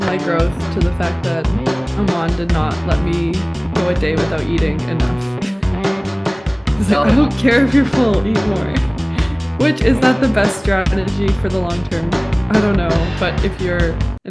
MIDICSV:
0, 0, Header, 1, 3, 480
1, 0, Start_track
1, 0, Key_signature, 1, "major"
1, 0, Tempo, 418702
1, 464, Time_signature, 5, 2, 24, 8
1, 16253, End_track
2, 0, Start_track
2, 0, Title_t, "Fingered electric bass"
2, 0, Program_c, 0, 33
2, 85, Note_on_c, 0, 50, 91
2, 405, Note_off_c, 0, 50, 0
2, 452, Note_on_c, 0, 36, 87
2, 561, Note_off_c, 0, 36, 0
2, 567, Note_on_c, 0, 33, 84
2, 667, Note_off_c, 0, 33, 0
2, 673, Note_on_c, 0, 40, 94
2, 894, Note_off_c, 0, 40, 0
2, 930, Note_on_c, 0, 40, 85
2, 1350, Note_off_c, 0, 40, 0
2, 1411, Note_on_c, 0, 48, 95
2, 1519, Note_off_c, 0, 48, 0
2, 1660, Note_on_c, 0, 33, 85
2, 1775, Note_on_c, 0, 48, 78
2, 1792, Note_off_c, 0, 33, 0
2, 2088, Note_off_c, 0, 48, 0
2, 2138, Note_on_c, 0, 36, 83
2, 2346, Note_off_c, 0, 36, 0
2, 2860, Note_on_c, 0, 40, 81
2, 2963, Note_off_c, 0, 40, 0
2, 2987, Note_on_c, 0, 45, 84
2, 3087, Note_off_c, 0, 45, 0
2, 3098, Note_on_c, 0, 40, 84
2, 3341, Note_off_c, 0, 40, 0
2, 3341, Note_on_c, 0, 38, 90
2, 3754, Note_off_c, 0, 38, 0
2, 3820, Note_on_c, 0, 40, 84
2, 4025, Note_off_c, 0, 40, 0
2, 4066, Note_on_c, 0, 38, 83
2, 4165, Note_off_c, 0, 38, 0
2, 4182, Note_on_c, 0, 40, 76
2, 4283, Note_off_c, 0, 40, 0
2, 4299, Note_on_c, 0, 40, 88
2, 4504, Note_off_c, 0, 40, 0
2, 4542, Note_on_c, 0, 43, 82
2, 4755, Note_off_c, 0, 43, 0
2, 4762, Note_on_c, 0, 33, 79
2, 4983, Note_off_c, 0, 33, 0
2, 5008, Note_on_c, 0, 31, 77
2, 5226, Note_off_c, 0, 31, 0
2, 5256, Note_on_c, 0, 43, 82
2, 5359, Note_off_c, 0, 43, 0
2, 5368, Note_on_c, 0, 42, 81
2, 5474, Note_off_c, 0, 42, 0
2, 5485, Note_on_c, 0, 47, 90
2, 5696, Note_off_c, 0, 47, 0
2, 5733, Note_on_c, 0, 47, 87
2, 6148, Note_off_c, 0, 47, 0
2, 6208, Note_on_c, 0, 55, 93
2, 6314, Note_off_c, 0, 55, 0
2, 6455, Note_on_c, 0, 42, 87
2, 6559, Note_on_c, 0, 55, 78
2, 6576, Note_off_c, 0, 42, 0
2, 6876, Note_off_c, 0, 55, 0
2, 6919, Note_on_c, 0, 43, 77
2, 7133, Note_off_c, 0, 43, 0
2, 7650, Note_on_c, 0, 38, 92
2, 7755, Note_off_c, 0, 38, 0
2, 7770, Note_on_c, 0, 42, 90
2, 7868, Note_off_c, 0, 42, 0
2, 7875, Note_on_c, 0, 38, 84
2, 8131, Note_on_c, 0, 36, 92
2, 8149, Note_off_c, 0, 38, 0
2, 8547, Note_off_c, 0, 36, 0
2, 8614, Note_on_c, 0, 38, 82
2, 8821, Note_off_c, 0, 38, 0
2, 8855, Note_on_c, 0, 36, 84
2, 8958, Note_off_c, 0, 36, 0
2, 8975, Note_on_c, 0, 38, 77
2, 9078, Note_off_c, 0, 38, 0
2, 9087, Note_on_c, 0, 38, 93
2, 9297, Note_off_c, 0, 38, 0
2, 9333, Note_on_c, 0, 43, 84
2, 9700, Note_on_c, 0, 38, 82
2, 9718, Note_off_c, 0, 43, 0
2, 10009, Note_off_c, 0, 38, 0
2, 10050, Note_on_c, 0, 36, 92
2, 10155, Note_off_c, 0, 36, 0
2, 10177, Note_on_c, 0, 33, 80
2, 10280, Note_off_c, 0, 33, 0
2, 10304, Note_on_c, 0, 40, 93
2, 10507, Note_off_c, 0, 40, 0
2, 10530, Note_on_c, 0, 40, 83
2, 10948, Note_off_c, 0, 40, 0
2, 11009, Note_on_c, 0, 48, 90
2, 11115, Note_off_c, 0, 48, 0
2, 11253, Note_on_c, 0, 33, 92
2, 11369, Note_on_c, 0, 48, 76
2, 11386, Note_off_c, 0, 33, 0
2, 11683, Note_off_c, 0, 48, 0
2, 11730, Note_on_c, 0, 36, 87
2, 11940, Note_off_c, 0, 36, 0
2, 12455, Note_on_c, 0, 31, 83
2, 12559, Note_off_c, 0, 31, 0
2, 12577, Note_on_c, 0, 35, 84
2, 12680, Note_off_c, 0, 35, 0
2, 12697, Note_on_c, 0, 31, 86
2, 12930, Note_off_c, 0, 31, 0
2, 12930, Note_on_c, 0, 30, 97
2, 13349, Note_off_c, 0, 30, 0
2, 13421, Note_on_c, 0, 31, 84
2, 13627, Note_off_c, 0, 31, 0
2, 13656, Note_on_c, 0, 30, 77
2, 13761, Note_off_c, 0, 30, 0
2, 13785, Note_on_c, 0, 31, 77
2, 13886, Note_off_c, 0, 31, 0
2, 13907, Note_on_c, 0, 31, 89
2, 14111, Note_off_c, 0, 31, 0
2, 14129, Note_on_c, 0, 35, 76
2, 14350, Note_off_c, 0, 35, 0
2, 14382, Note_on_c, 0, 33, 73
2, 14597, Note_off_c, 0, 33, 0
2, 14617, Note_on_c, 0, 31, 74
2, 14835, Note_off_c, 0, 31, 0
2, 14848, Note_on_c, 0, 31, 80
2, 15166, Note_off_c, 0, 31, 0
2, 15209, Note_on_c, 0, 38, 81
2, 15422, Note_off_c, 0, 38, 0
2, 15577, Note_on_c, 0, 31, 75
2, 15788, Note_off_c, 0, 31, 0
2, 15935, Note_on_c, 0, 31, 83
2, 16147, Note_off_c, 0, 31, 0
2, 16253, End_track
3, 0, Start_track
3, 0, Title_t, "Drums"
3, 216, Note_on_c, 9, 42, 57
3, 228, Note_on_c, 9, 38, 30
3, 331, Note_off_c, 9, 42, 0
3, 342, Note_off_c, 9, 38, 0
3, 451, Note_on_c, 9, 42, 79
3, 453, Note_on_c, 9, 36, 104
3, 565, Note_off_c, 9, 42, 0
3, 568, Note_off_c, 9, 36, 0
3, 688, Note_on_c, 9, 42, 56
3, 699, Note_on_c, 9, 38, 31
3, 802, Note_off_c, 9, 42, 0
3, 814, Note_off_c, 9, 38, 0
3, 927, Note_on_c, 9, 42, 77
3, 932, Note_on_c, 9, 36, 96
3, 1042, Note_off_c, 9, 42, 0
3, 1047, Note_off_c, 9, 36, 0
3, 1171, Note_on_c, 9, 42, 60
3, 1183, Note_on_c, 9, 38, 33
3, 1286, Note_off_c, 9, 42, 0
3, 1297, Note_off_c, 9, 38, 0
3, 1414, Note_on_c, 9, 42, 80
3, 1529, Note_off_c, 9, 42, 0
3, 1657, Note_on_c, 9, 36, 74
3, 1659, Note_on_c, 9, 42, 68
3, 1772, Note_off_c, 9, 36, 0
3, 1774, Note_off_c, 9, 42, 0
3, 1900, Note_on_c, 9, 42, 79
3, 1911, Note_on_c, 9, 38, 93
3, 2014, Note_off_c, 9, 42, 0
3, 2026, Note_off_c, 9, 38, 0
3, 2141, Note_on_c, 9, 42, 66
3, 2256, Note_off_c, 9, 42, 0
3, 2376, Note_on_c, 9, 42, 86
3, 2388, Note_on_c, 9, 38, 100
3, 2491, Note_off_c, 9, 42, 0
3, 2502, Note_off_c, 9, 38, 0
3, 2617, Note_on_c, 9, 42, 69
3, 2618, Note_on_c, 9, 36, 65
3, 2628, Note_on_c, 9, 38, 32
3, 2731, Note_off_c, 9, 42, 0
3, 2733, Note_off_c, 9, 36, 0
3, 2743, Note_off_c, 9, 38, 0
3, 2857, Note_on_c, 9, 42, 94
3, 2859, Note_on_c, 9, 36, 111
3, 2971, Note_off_c, 9, 42, 0
3, 2974, Note_off_c, 9, 36, 0
3, 3102, Note_on_c, 9, 42, 63
3, 3113, Note_on_c, 9, 38, 31
3, 3216, Note_off_c, 9, 42, 0
3, 3228, Note_off_c, 9, 38, 0
3, 3341, Note_on_c, 9, 36, 99
3, 3342, Note_on_c, 9, 42, 85
3, 3455, Note_off_c, 9, 36, 0
3, 3457, Note_off_c, 9, 42, 0
3, 3583, Note_on_c, 9, 42, 65
3, 3698, Note_off_c, 9, 42, 0
3, 3819, Note_on_c, 9, 42, 82
3, 3933, Note_off_c, 9, 42, 0
3, 4059, Note_on_c, 9, 42, 65
3, 4174, Note_off_c, 9, 42, 0
3, 4298, Note_on_c, 9, 42, 76
3, 4310, Note_on_c, 9, 38, 101
3, 4413, Note_off_c, 9, 42, 0
3, 4425, Note_off_c, 9, 38, 0
3, 4536, Note_on_c, 9, 36, 69
3, 4540, Note_on_c, 9, 42, 62
3, 4651, Note_off_c, 9, 36, 0
3, 4654, Note_off_c, 9, 42, 0
3, 4779, Note_on_c, 9, 42, 72
3, 4790, Note_on_c, 9, 38, 96
3, 4894, Note_off_c, 9, 42, 0
3, 4905, Note_off_c, 9, 38, 0
3, 5020, Note_on_c, 9, 42, 59
3, 5134, Note_off_c, 9, 42, 0
3, 5250, Note_on_c, 9, 42, 82
3, 5252, Note_on_c, 9, 36, 102
3, 5364, Note_off_c, 9, 42, 0
3, 5367, Note_off_c, 9, 36, 0
3, 5490, Note_on_c, 9, 42, 60
3, 5605, Note_off_c, 9, 42, 0
3, 5730, Note_on_c, 9, 36, 94
3, 5730, Note_on_c, 9, 42, 84
3, 5741, Note_on_c, 9, 38, 32
3, 5845, Note_off_c, 9, 36, 0
3, 5845, Note_off_c, 9, 42, 0
3, 5856, Note_off_c, 9, 38, 0
3, 5971, Note_on_c, 9, 42, 63
3, 6085, Note_off_c, 9, 42, 0
3, 6209, Note_on_c, 9, 42, 80
3, 6324, Note_off_c, 9, 42, 0
3, 6450, Note_on_c, 9, 36, 76
3, 6451, Note_on_c, 9, 42, 68
3, 6564, Note_off_c, 9, 36, 0
3, 6565, Note_off_c, 9, 42, 0
3, 6688, Note_on_c, 9, 42, 80
3, 6699, Note_on_c, 9, 38, 97
3, 6803, Note_off_c, 9, 42, 0
3, 6814, Note_off_c, 9, 38, 0
3, 6933, Note_on_c, 9, 42, 70
3, 6944, Note_on_c, 9, 38, 34
3, 7048, Note_off_c, 9, 42, 0
3, 7059, Note_off_c, 9, 38, 0
3, 7166, Note_on_c, 9, 42, 83
3, 7177, Note_on_c, 9, 38, 104
3, 7280, Note_off_c, 9, 42, 0
3, 7292, Note_off_c, 9, 38, 0
3, 7405, Note_on_c, 9, 42, 64
3, 7409, Note_on_c, 9, 36, 67
3, 7417, Note_on_c, 9, 38, 31
3, 7520, Note_off_c, 9, 42, 0
3, 7524, Note_off_c, 9, 36, 0
3, 7531, Note_off_c, 9, 38, 0
3, 7643, Note_on_c, 9, 42, 91
3, 7649, Note_on_c, 9, 36, 103
3, 7758, Note_off_c, 9, 42, 0
3, 7763, Note_off_c, 9, 36, 0
3, 7887, Note_on_c, 9, 42, 63
3, 8001, Note_off_c, 9, 42, 0
3, 8130, Note_on_c, 9, 36, 101
3, 8130, Note_on_c, 9, 42, 77
3, 8245, Note_off_c, 9, 36, 0
3, 8245, Note_off_c, 9, 42, 0
3, 8373, Note_on_c, 9, 42, 62
3, 8488, Note_off_c, 9, 42, 0
3, 8607, Note_on_c, 9, 42, 78
3, 8722, Note_off_c, 9, 42, 0
3, 8847, Note_on_c, 9, 42, 62
3, 8962, Note_off_c, 9, 42, 0
3, 9086, Note_on_c, 9, 42, 77
3, 9097, Note_on_c, 9, 38, 92
3, 9200, Note_off_c, 9, 42, 0
3, 9212, Note_off_c, 9, 38, 0
3, 9329, Note_on_c, 9, 42, 60
3, 9331, Note_on_c, 9, 36, 69
3, 9444, Note_off_c, 9, 42, 0
3, 9445, Note_off_c, 9, 36, 0
3, 9570, Note_on_c, 9, 42, 79
3, 9581, Note_on_c, 9, 38, 99
3, 9685, Note_off_c, 9, 42, 0
3, 9696, Note_off_c, 9, 38, 0
3, 9811, Note_on_c, 9, 42, 58
3, 9925, Note_off_c, 9, 42, 0
3, 10049, Note_on_c, 9, 42, 82
3, 10050, Note_on_c, 9, 36, 105
3, 10164, Note_off_c, 9, 42, 0
3, 10165, Note_off_c, 9, 36, 0
3, 10295, Note_on_c, 9, 42, 62
3, 10409, Note_off_c, 9, 42, 0
3, 10528, Note_on_c, 9, 42, 85
3, 10531, Note_on_c, 9, 36, 96
3, 10539, Note_on_c, 9, 38, 33
3, 10642, Note_off_c, 9, 42, 0
3, 10645, Note_off_c, 9, 36, 0
3, 10654, Note_off_c, 9, 38, 0
3, 10775, Note_on_c, 9, 42, 62
3, 10889, Note_off_c, 9, 42, 0
3, 11009, Note_on_c, 9, 42, 79
3, 11123, Note_off_c, 9, 42, 0
3, 11248, Note_on_c, 9, 42, 67
3, 11250, Note_on_c, 9, 36, 81
3, 11363, Note_off_c, 9, 42, 0
3, 11364, Note_off_c, 9, 36, 0
3, 11487, Note_on_c, 9, 42, 87
3, 11499, Note_on_c, 9, 38, 89
3, 11602, Note_off_c, 9, 42, 0
3, 11613, Note_off_c, 9, 38, 0
3, 11729, Note_on_c, 9, 42, 65
3, 11843, Note_off_c, 9, 42, 0
3, 11966, Note_on_c, 9, 42, 87
3, 11977, Note_on_c, 9, 38, 103
3, 12080, Note_off_c, 9, 42, 0
3, 12092, Note_off_c, 9, 38, 0
3, 12211, Note_on_c, 9, 36, 65
3, 12212, Note_on_c, 9, 42, 59
3, 12326, Note_off_c, 9, 36, 0
3, 12326, Note_off_c, 9, 42, 0
3, 12453, Note_on_c, 9, 36, 103
3, 12455, Note_on_c, 9, 42, 81
3, 12567, Note_off_c, 9, 36, 0
3, 12569, Note_off_c, 9, 42, 0
3, 12696, Note_on_c, 9, 42, 60
3, 12811, Note_off_c, 9, 42, 0
3, 12933, Note_on_c, 9, 36, 98
3, 12933, Note_on_c, 9, 42, 82
3, 13048, Note_off_c, 9, 36, 0
3, 13048, Note_off_c, 9, 42, 0
3, 13182, Note_on_c, 9, 42, 60
3, 13296, Note_off_c, 9, 42, 0
3, 13412, Note_on_c, 9, 42, 80
3, 13526, Note_off_c, 9, 42, 0
3, 13657, Note_on_c, 9, 42, 64
3, 13772, Note_off_c, 9, 42, 0
3, 13894, Note_on_c, 9, 42, 71
3, 13905, Note_on_c, 9, 38, 94
3, 14009, Note_off_c, 9, 42, 0
3, 14020, Note_off_c, 9, 38, 0
3, 14133, Note_on_c, 9, 36, 69
3, 14137, Note_on_c, 9, 42, 60
3, 14248, Note_off_c, 9, 36, 0
3, 14251, Note_off_c, 9, 42, 0
3, 14373, Note_on_c, 9, 42, 84
3, 14384, Note_on_c, 9, 38, 100
3, 14487, Note_off_c, 9, 42, 0
3, 14499, Note_off_c, 9, 38, 0
3, 14612, Note_on_c, 9, 36, 57
3, 14727, Note_off_c, 9, 36, 0
3, 14782, Note_on_c, 9, 38, 79
3, 14851, Note_on_c, 9, 49, 84
3, 14853, Note_on_c, 9, 36, 92
3, 14897, Note_off_c, 9, 38, 0
3, 14966, Note_off_c, 9, 49, 0
3, 14968, Note_off_c, 9, 36, 0
3, 15097, Note_on_c, 9, 42, 57
3, 15212, Note_off_c, 9, 42, 0
3, 15336, Note_on_c, 9, 36, 85
3, 15336, Note_on_c, 9, 42, 76
3, 15347, Note_on_c, 9, 38, 31
3, 15450, Note_off_c, 9, 36, 0
3, 15451, Note_off_c, 9, 42, 0
3, 15462, Note_off_c, 9, 38, 0
3, 15576, Note_on_c, 9, 42, 57
3, 15691, Note_off_c, 9, 42, 0
3, 15813, Note_on_c, 9, 42, 72
3, 15817, Note_on_c, 9, 36, 90
3, 15824, Note_on_c, 9, 38, 31
3, 15927, Note_off_c, 9, 42, 0
3, 15931, Note_off_c, 9, 36, 0
3, 15939, Note_off_c, 9, 38, 0
3, 16055, Note_on_c, 9, 42, 58
3, 16057, Note_on_c, 9, 36, 71
3, 16170, Note_off_c, 9, 42, 0
3, 16171, Note_off_c, 9, 36, 0
3, 16253, End_track
0, 0, End_of_file